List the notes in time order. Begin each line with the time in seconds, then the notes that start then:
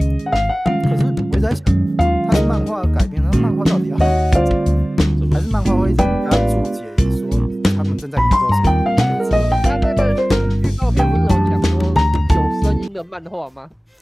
Already playing: D#3 G#3 C#4 G#4 D#5
0.00 C#2, closed hi-hat
0.19 closed hi-hat
0.26 F#5
0.32 G#1 F5, snare, muted conga
0.49 F#5
0.66 D#3 G#3 C#4 F4 F5, muted fretless electric bass stroke, high tom, muted conga, high conga
0.84 C#3, high conga
0.99 mid tom, high conga
1.17 mid tom, high conga
1.33 C#2, floor tom, low conga
1.50 muted fretless electric bass stroke, floor tom, low conga
1.66 F#2 D#3 F#3 G#3 C#4, kick, closed hi-hat, muted conga
1.99 D#2 F4 F5, closed hi-hat
2.17 muted fretless electric bass stroke
2.32 C#2 D#4 G#4 A#4 D#5, snare, closed hi-hat, high conga
2.52 snare
2.66 muted fretless electric bass stroke, closed hi-hat, muted conga
2.83 D#2
3.00 kick, closed hi-hat, muted conga, high conga
3.17 C#2
3.32 A#2 D#3 G#3 C#4 F#4, kick, closed hi-hat, muted conga
3.50 muted fretless electric bass stroke
3.65 F#3, snare, closed hi-hat, high conga
3.98 D#2 F#4 C#5 D#5 F#5, open hi-hat
4.32 D2 D3 G3 C4 F4 C5 D5 F5, kick, closed hi-hat, muted conga
4.36 F4
4.51 kick
4.66 D2, closed hi-hat
4.98 D2, snare, closed hi-hat, high conga
5.32 open hi-hat, muted conga, low conga
5.51 G#1
5.65 G1 G#3 B3 D4 F4, closed hi-hat, muted conga
5.84 B1
5.98 F1 G#3 B3 D4 G4 B4 D5 G5, kick, closed hi-hat, muted conga, high conga
6.31 A1 F4 B4 D5 F5, snare, closed hi-hat, high conga
6.65 closed hi-hat
6.98 C2 G3 C4 F4 A#4, kick, closed hi-hat, muted conga
7.31 A#1, closed hi-hat
7.50 muted fretless electric bass stroke
7.64 G2, snare, closed hi-hat, high conga
7.83 snare
7.98 muted fretless electric bass stroke, closed hi-hat, muted conga
8.16 A#1 B5
8.31 C6, kick, closed hi-hat, muted conga, high conga
8.49 G2 A#5
8.64 D#2 G3 C4 F4 A#4 G5, kick, closed hi-hat, muted conga
8.83 F5, muted fretless electric bass stroke
8.97 C3 F#5, snare, closed hi-hat, high conga
9.20 A#4
9.31 A#1 D#5, open hi-hat
9.52 G5
9.64 G1 G3 C4 F4 A#4 F5, kick, closed hi-hat, muted conga
9.82 E5, kick
9.97 G1 D5, closed hi-hat
10.16 C5, snare
10.30 G1 A#4, snare, closed hi-hat, high conga
10.49 snare
10.64 open hi-hat, muted conga, low conga
10.82 A#1
10.96 C2 E3 A3 D4 G4 G5, closed hi-hat, muted conga
11.15 E2
11.29 F#2 E3 A3 D4 G4 A5, kick, closed hi-hat, muted conga, high conga
11.47 high conga
11.62 E2, snare, closed hi-hat, high conga
11.80 snare, high conga
11.96 D2 A#5, snare, low conga
12.14 floor tom, low conga
12.29 D2 F#3 B3 E4 A4 A5, kick, closed hi-hat, muted conga
12.62 C#2, snare, closed hi-hat
12.80 muted fretless electric bass stroke, snare